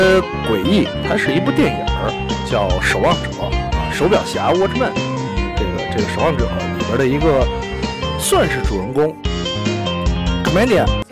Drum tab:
CC |---------|---------|---------|---------|
HH |---------|xxxxxxxxx|xxxxxxxxx|xxxxxxxxx|
SD |---------|--o---o--|--oo--oo-|--o---o--|
BD |---------|o---o---o|o-------o|o---o---o|

CC |------x--|x--------|
HH |xxxxxx---|-xxxxxxxx|
SD |--o------|--o---o--|
BD |o-----o--|o---oo--o|